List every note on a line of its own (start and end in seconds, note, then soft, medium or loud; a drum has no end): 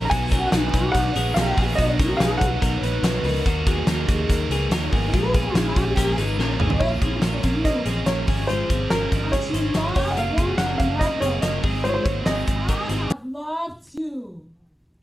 0.00 0.11 C#4 soft
0.00 0.11 C#4 medium
0.00 0.10 D#4 medium
0.00 0.11 A#4 medium
0.05 0.12 A#5 medium
0.10 0.45 B1 loud
0.10 0.32 B2 medium
0.10 0.32 D#3 medium
0.10 0.32 B3 medium
0.10 0.31 D#4 medium
0.10 0.32 F#4 loud
0.10 0.29 F#4 medium
0.10 0.97 G#5 medium
0.10 kick medium
0.10 closed hi-hat medium
0.30 0.52 B3 soft
0.30 0.53 C#4 medium
0.30 0.52 D#4 medium
0.30 0.52 F#4 medium
0.30 0.53 A#4 medium
0.30 kick medium
0.30 closed hi-hat medium
0.51 0.70 B1 loud
0.51 0.73 D#3 medium
0.51 0.74 B3 medium
0.51 0.72 D#4 medium
0.51 1.13 D#4 soft
0.51 0.70 F#4 medium
0.51 1.12 B4 medium
0.51 snare loud
0.51 closed hi-hat medium
0.72 0.91 B1 loud
0.72 0.93 B3 soft
0.72 0.93 D#4 soft
0.72 0.94 F#4 medium
0.72 kick medium
0.72 closed hi-hat medium
0.92 1.12 B1 loud
0.92 1.15 B2 medium
0.92 1.15 D#3 medium
0.92 1.16 B3 medium
0.92 1.14 D#4 medium
0.92 1.14 F#4 medium
0.92 1.37 F#5 loud
0.92 kick medium
0.92 closed hi-hat medium
1.15 1.33 A#1 medium
1.15 1.37 B3 medium
1.15 1.35 B3 soft
1.15 1.36 D#4 medium
1.15 1.36 F#4 medium
1.15 1.36 G#4 medium
1.15 closed hi-hat medium
1.34 1.54 B1 loud
1.34 1.57 D#3 medium
1.34 1.58 B3 medium
1.34 1.56 D#4 medium
1.34 1.58 D#4 medium
1.34 1.55 F#4 medium
1.34 1.57 A#4 medium
1.34 1.79 F5 medium
1.34 snare loud
1.34 closed hi-hat medium
1.56 1.74 A#1 medium
1.56 1.77 B3 medium
1.56 1.77 B3 soft
1.56 1.78 D#4 medium
1.56 1.78 F#4 medium
1.56 1.78 G#4 medium
1.56 kick medium
1.56 open hi-hat medium
1.75 2.13 B1 loud
1.75 1.99 B2 medium
1.75 1.99 D#3 medium
1.75 1.99 B3 medium
1.75 2.00 B3 medium
1.75 1.98 D#4 medium
1.75 1.99 F#4 loud
1.75 1.97 F#4 medium
1.75 2.16 D#5 medium
1.75 kick loud
1.75 closed hi-hat medium
1.98 2.17 B3 soft
1.98 2.21 C#4 medium
1.98 2.18 D#4 medium
1.98 2.19 F#4 medium
1.98 2.20 A#4 medium
1.98 kick loud
1.98 closed hi-hat medium
2.17 2.37 B1 loud
2.17 2.40 D#3 medium
2.17 2.40 B3 medium
2.17 2.40 D#4 medium
2.17 2.38 F#4 medium
2.17 2.60 B4 medium
2.17 2.38 F5 medium
2.17 snare loud
2.21 2.60 D#4 medium
2.21 closed hi-hat loud
2.38 2.58 B1 loud
2.38 2.60 D#4 soft
2.38 2.60 F#4 medium
2.38 3.19 F#5 loud
2.38 kick medium
2.38 closed hi-hat medium
2.42 2.60 B3 soft
2.59 2.79 B1 loud
2.59 2.82 B2 medium
2.59 2.82 D#3 medium
2.59 2.83 B3 medium
2.59 2.81 D#4 medium
2.59 2.83 D#4 medium
2.59 2.80 F#4 medium
2.59 2.83 A#4 medium
2.59 kick medium
2.59 closed hi-hat medium
2.77 2.83 C#5 medium
2.81 2.99 A#1 medium
2.81 3.02 B3 soft
2.81 3.03 D#4 soft
2.81 3.05 D#4 medium
2.81 3.03 F#4 medium
2.81 3.04 B4 medium
2.81 3.27 B4 loud
2.81 closed hi-hat medium
3.02 3.21 B1 loud
3.02 3.24 D#3 medium
3.02 3.25 B3 medium
3.02 3.24 D#4 medium
3.02 3.26 F#4 medium
3.02 3.22 F#4 medium
3.02 3.25 C#5 medium
3.02 snare loud
3.02 closed hi-hat medium
3.23 3.41 C#2 medium
3.23 3.46 B3 medium
3.23 3.46 D#4 medium
3.23 3.45 F#4 medium
3.23 3.64 A#4 loud
3.23 3.46 B4 medium
3.23 open hi-hat medium
3.45 3.80 D#2 loud
3.45 3.66 D#3 loud
3.45 3.67 A#3 loud
3.45 3.68 A#3 medium
3.45 3.67 D#4 loud
3.45 3.67 F#4 loud
3.45 3.65 F#4 loud
3.45 kick medium
3.45 closed hi-hat medium
3.66 3.87 A#3 medium
3.66 3.88 B3 medium
3.66 3.88 D#4 medium
3.66 3.87 F#4 medium
3.66 4.04 F#4 medium
3.66 3.88 G#4 medium
3.66 kick loud
3.66 closed hi-hat medium
3.87 4.05 D#2 loud
3.87 4.08 D#3 medium
3.87 4.09 A#3 medium
3.87 4.08 D#4 medium
3.87 4.48 D#4 medium
3.87 4.07 F#4 loud
3.87 4.47 A#4 medium
3.87 snare loud
3.87 closed hi-hat medium
4.04 4.29 F#4 medium
4.04 4.09 G4 medium
4.08 4.26 D#2 loud
4.08 4.28 A#3 soft
4.08 4.29 D#4 soft
4.08 4.31 G#4 medium
4.08 kick loud
4.08 closed hi-hat medium
4.29 4.46 D#2 loud
4.29 4.50 D#3 medium
4.29 4.51 A#3 medium
4.29 4.50 D#4 medium
4.29 4.49 F#4 medium
4.29 5.10 A#4 medium
4.29 kick medium
4.29 closed hi-hat medium
4.49 4.67 C#2 medium
4.49 4.71 A#3 medium
4.49 4.72 B3 medium
4.49 4.71 D#4 medium
4.49 4.71 F#4 medium
4.49 4.72 G#4 medium
4.49 closed hi-hat medium
4.70 4.88 D#2 loud
4.70 4.92 D#3 medium
4.70 4.92 A#3 medium
4.70 4.91 D#4 medium
4.70 4.93 D#4 medium
4.70 4.90 F#4 medium
4.70 4.92 A#4 medium
4.70 snare loud
4.70 closed hi-hat loud
4.91 5.10 G#1 medium
4.91 5.14 A#3 medium
4.91 5.14 B3 medium
4.91 5.13 D#4 medium
4.91 5.12 F#4 medium
4.91 5.13 G#4 medium
4.91 kick medium
4.91 open hi-hat medium
5.13 5.48 A#1 loud
5.13 5.34 A#2 medium
5.13 5.34 F3 medium
5.13 5.35 G#3 medium
5.13 5.34 C#4 loud
5.13 5.34 F4 loud
5.13 5.32 F4 loud
5.13 kick medium
5.13 closed hi-hat medium
5.33 5.54 G#3 soft
5.33 5.55 B3 medium
5.33 5.55 C#4 medium
5.33 5.55 F4 medium
5.33 5.55 G#4 medium
5.33 kick loud
5.33 closed hi-hat medium
5.54 5.72 A#1 loud
5.54 5.76 F3 medium
5.54 5.76 G#3 medium
5.54 5.75 C#4 medium
5.54 5.95 C#4 medium
5.54 5.74 F4 loud
5.54 5.95 G#4 medium
5.54 snare loud
5.54 closed hi-hat loud
5.75 5.93 A#1 loud
5.75 5.95 G#3 soft
5.75 5.96 C#4 medium
5.75 5.96 F4 medium
5.75 kick loud
5.75 closed hi-hat medium
5.96 6.14 A#1 loud
5.96 6.17 A#2 medium
5.96 6.18 F3 medium
5.96 6.18 G#3 medium
5.96 6.17 C#4 medium
5.96 6.19 C#4 medium
5.96 6.15 F4 loud
5.96 6.18 A#4 medium
5.96 kick medium
5.96 closed hi-hat medium
6.16 6.35 G#1 medium
6.16 6.38 G#3 soft
6.16 6.38 C#4 medium
6.16 6.39 D#4 medium
6.16 6.38 F4 medium
6.16 6.39 B4 medium
6.16 closed hi-hat medium
6.38 6.55 A#1 medium
6.38 6.59 F3 medium
6.38 6.60 G#3 medium
6.38 6.59 C#4 medium
6.38 6.61 C#4 medium
6.38 6.58 F4 medium
6.38 6.60 A#4 medium
6.38 snare medium
6.59 6.77 G#1 loud
6.59 6.80 G#3 soft
6.59 6.81 B3 medium
6.59 6.80 C#4 medium
6.59 6.80 F4 medium
6.59 6.81 G#4 medium
6.59 mid tom medium
6.70 floor tom medium
6.80 6.98 A#1 loud
6.80 7.01 A#2 medium
6.80 7.02 F3 medium
6.80 7.02 A#3 medium
6.80 7.01 C#4 medium
6.80 7.02 F4 loud
6.80 6.99 F4 medium
6.80 7.67 C#5 medium
6.80 kick medium
6.80 crash medium
7.01 7.19 A#1 medium
7.01 7.21 A#3 soft
7.01 7.23 C4 medium
7.01 7.22 C#4 soft
7.01 7.22 F4 soft
7.01 7.22 G#4 medium
7.01 kick loud
7.01 closed hi-hat medium
7.21 7.40 A#1 medium
7.21 7.43 F3 medium
7.21 7.44 A#3 medium
7.21 7.82 C#4 soft
7.21 7.44 C#4 medium
7.21 7.42 F4 medium
7.21 7.82 A#4 medium
7.21 snare loud
7.21 closed hi-hat medium
7.43 7.69 A#1 medium
7.43 7.65 A#3 soft
7.43 7.65 C#4 soft
7.43 7.64 F4 medium
7.43 kick medium
7.43 closed hi-hat medium
7.65 7.86 A#2 medium
7.65 7.86 F3 medium
7.65 7.87 A#3 medium
7.65 7.86 C#4 medium
7.65 7.84 F4 medium
7.65 8.04 D#5 medium
7.65 kick medium
7.65 closed hi-hat medium
7.85 8.03 A#1 medium
7.85 8.06 A#3 soft
7.85 8.07 C4 medium
7.85 8.07 C#4 soft
7.85 8.06 F4 medium
7.85 8.07 G#4 medium
7.85 closed hi-hat medium
8.06 8.24 A#1 medium
8.06 8.27 F3 medium
8.06 8.28 A#3 medium
8.06 8.28 C#4 medium
8.06 8.27 F4 medium
8.06 8.28 A#4 medium
8.06 8.50 C#5 medium
8.06 snare loud
8.06 closed hi-hat medium
8.27 8.62 G#1 medium
8.27 8.49 G#3 soft
8.27 8.49 C#4 soft
8.27 8.50 C#4 soft
8.27 8.49 F4 medium
8.27 8.49 G#4 medium
8.27 kick loud
8.27 open hi-hat medium
8.32 8.49 F3 soft
8.47 8.70 G#2 medium
8.47 8.70 C#3 medium
8.47 8.70 F3 medium
8.47 8.70 G#3 medium
8.47 8.71 G#3 medium
8.47 8.70 F4 medium
8.47 8.91 C5 medium
8.47 closed hi-hat medium
8.52 8.70 C#4 medium
8.52 8.69 F4 medium
8.70 8.87 G#1 medium
8.70 8.91 F3 soft
8.70 8.92 G#3 medium
8.70 8.92 C4 medium
8.70 8.92 C#4 medium
8.70 8.91 F4 medium
8.70 8.91 G#4 medium
8.70 kick medium
8.70 closed hi-hat medium
8.90 9.08 G#1 medium
8.90 9.12 F3 medium
8.90 9.13 G#3 medium
8.90 9.31 C#4 medium
8.90 9.12 C#4 medium
8.90 9.34 A#4 medium
8.90 9.31 A#4 medium
8.90 snare loud
8.90 closed hi-hat medium
8.95 9.10 F4 medium
9.11 9.37 G#1 medium
9.11 9.32 F3 soft
9.11 9.33 G#3 soft
9.11 9.33 C#4 soft
9.11 9.33 F4 soft
9.11 kick medium
9.11 closed hi-hat medium
9.32 9.54 G#2 medium
9.32 9.54 C#3 medium
9.32 9.54 F3 medium
9.32 9.54 G#3 medium
9.32 9.54 C#4 medium
9.32 9.53 C#4 medium
9.32 9.53 F4 medium
9.32 9.53 G#4 medium
9.32 9.95 C#5 medium
9.32 kick medium
9.32 closed hi-hat medium
9.53 9.71 G#1 medium
9.53 9.72 F3 soft
9.53 9.74 G#3 soft
9.53 9.74 C#4 medium
9.53 9.75 D#4 soft
9.53 9.75 F4 soft
9.53 9.75 C5 medium
9.53 closed hi-hat medium
9.73 9.92 G#1 medium
9.73 9.95 F3 medium
9.73 9.96 G#3 medium
9.73 9.95 C#4 medium
9.73 9.96 F4 medium
9.73 9.94 F4 medium
9.73 9.96 C#5 medium
9.73 snare medium
9.73 closed hi-hat medium
9.95 10.30 F#1 medium
9.95 10.15 A#3 soft
9.95 10.16 C#4 soft
9.95 10.18 C#4 medium
9.95 10.16 F4 soft
9.95 10.17 A#4 medium
9.95 10.10 C#5 medium
9.95 kick medium
9.95 open hi-hat medium
10.11 10.17 F#5 medium
10.16 10.37 F#3 medium
10.16 10.38 A#3 medium
10.16 10.38 C#4 medium
10.16 10.38 F4 loud
10.16 10.36 F4 medium
10.16 10.61 F5 medium
10.16 closed hi-hat medium
10.37 10.55 F#1 medium
10.37 10.58 A#3 soft
10.37 10.59 C4 medium
10.37 10.59 C#4 soft
10.37 10.59 F4 medium
10.37 10.59 G#4 medium
10.37 kick medium
10.37 closed hi-hat medium
10.58 10.75 F#1 loud
10.58 10.79 F#3 medium
10.58 10.80 A#3 medium
10.58 11.19 C#4 soft
10.58 10.80 C#4 medium
10.58 10.78 F4 medium
10.58 11.18 A#4 medium
10.58 10.80 F#5 loud
10.58 snare loud
10.58 closed hi-hat medium
10.78 11.05 F#1 loud
10.78 11.01 C#4 soft
10.78 11.01 F4 soft
10.78 10.98 F5 medium
10.78 kick medium
10.78 closed hi-hat medium
10.83 11.00 A#3 soft
10.99 11.22 F#3 medium
10.99 11.22 A#3 medium
10.99 11.23 C#4 medium
10.99 11.21 F4 medium
10.99 11.22 D#5 medium
10.99 kick medium
10.99 closed hi-hat medium
11.21 11.39 F#1 medium
11.21 11.43 C4 medium
11.21 11.43 C#4 soft
11.21 11.43 F4 soft
11.21 11.42 G#4 medium
11.21 11.43 C#5 medium
11.21 closed hi-hat medium
11.25 11.43 A#3 soft
11.42 11.60 F#1 medium
11.42 11.64 F#3 medium
11.42 11.64 A#3 medium
11.42 11.64 C#4 medium
11.42 11.65 C#4 medium
11.42 11.64 F4 medium
11.42 11.64 A#4 medium
11.42 11.86 D#5 medium
11.42 snare medium
11.42 closed hi-hat medium
11.63 11.98 G#1 medium
11.63 11.85 C4 medium
11.63 11.85 C4 soft
11.63 11.85 D#4 soft
11.63 11.85 G#4 medium
11.63 11.85 G#4 soft
11.63 kick medium
11.63 open hi-hat medium
11.67 11.84 G#3 soft
11.84 12.06 G#2 medium
11.84 12.06 D#3 medium
11.84 12.06 G#3 medium
11.84 12.06 C4 medium
11.84 12.05 D#4 medium
11.84 12.06 F4 medium
11.84 12.04 G#4 medium
11.84 11.90 C5 medium
11.84 closed hi-hat medium
11.89 11.95 C#5 medium
11.94 12.06 C5 medium
12.04 12.23 G#1 medium
12.04 12.27 A#3 medium
12.04 12.25 C4 soft
12.04 12.26 D#4 medium
12.04 12.27 F#4 medium
12.04 12.26 G#4 soft
12.04 12.26 C#5 medium
12.04 kick loud
12.04 closed hi-hat medium
12.08 12.24 G#3 soft
12.25 12.43 G#1 medium
12.25 12.47 G#3 medium
12.25 12.48 C4 medium
12.25 12.67 C4 medium
12.25 12.47 D#4 medium
12.25 12.67 G#4 medium
12.25 12.45 G#4 medium
12.25 13.06 D#5 medium
12.25 snare medium
12.25 closed hi-hat medium
12.47 12.73 G#1 medium
12.47 12.67 G#3 soft
12.47 12.68 C4 soft
12.47 12.69 D#4 soft
12.47 12.68 G#4 soft
12.47 kick medium
12.47 closed hi-hat medium
12.68 12.90 G#2 medium
12.68 12.90 D#3 medium
12.68 12.90 G#3 medium
12.68 12.90 C4 medium
12.68 12.90 D#4 medium
12.68 12.89 D#4 medium
12.68 12.88 G#4 medium
12.68 12.89 A#4 medium
12.68 kick medium
12.68 closed hi-hat medium
12.89 13.07 G#1 medium
12.89 13.09 G#3 soft
12.89 13.11 C4 medium
12.89 13.10 C4 soft
12.89 13.11 D#4 medium
12.89 13.11 G#4 medium
12.89 closed hi-hat medium